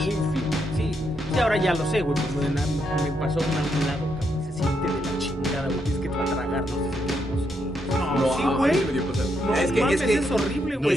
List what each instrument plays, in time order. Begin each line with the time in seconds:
Already playing: sub bass G#1, tine electric piano D#3 D#4 F#4 C#5
0.11 open hi-hat
0.36 snare
0.52 snare, open hi-hat
0.76 kick
0.93 sub bass D#1, open hi-hat
1.19 snare
1.31 tine electric piano D#3 D#4, kick, open hi-hat
1.36 tine electric piano F#4 C#5
1.59 snare
1.75 open hi-hat
2.16 snare, open hi-hat
2.42 snare
2.57 sub bass G#1, kick, open hi-hat
2.78 tine electric piano D#3 D#4
2.83 tine electric piano F#4 C#5
2.98 open hi-hat
3.39 snare, open hi-hat
3.51 snare, open hi-hat
3.64 snare, open hi-hat
3.72 snare, open hi-hat
3.81 snare, open hi-hat
4.05 sub bass D#1
4.21 kick, open hi-hat
4.60 sub bass F#1, tine electric piano F#3 C#4, kick, open hi-hat
4.64 tine electric piano G#4 A4
4.88 snare
5.04 snare, open hi-hat
5.28 closed hi-hat
5.44 snare, open hi-hat
5.70 snare
5.85 sub bass B1, kick, open hi-hat
6.07 tine electric piano F#3 C#4
6.12 tine electric piano G#4 A4
6.26 open hi-hat
6.67 open hi-hat
6.93 snare
7.08 snare, open hi-hat
7.33 kick
7.50 sub bass F#1, open hi-hat
7.75 snare
7.88 tine electric piano F#3 C#4, kick, open hi-hat
7.93 tine electric piano G#4 A4
8.16 snare
8.32 open hi-hat
8.73 snare, open hi-hat
8.98 snare
9.14 sub bass B1, kick, open hi-hat
9.36 tine electric piano F#3 C#4
9.41 tine electric piano G#4 A4
9.56 open hi-hat
9.97 open hi-hat
10.22 snare
10.38 snare, open hi-hat
10.62 sub bass F#1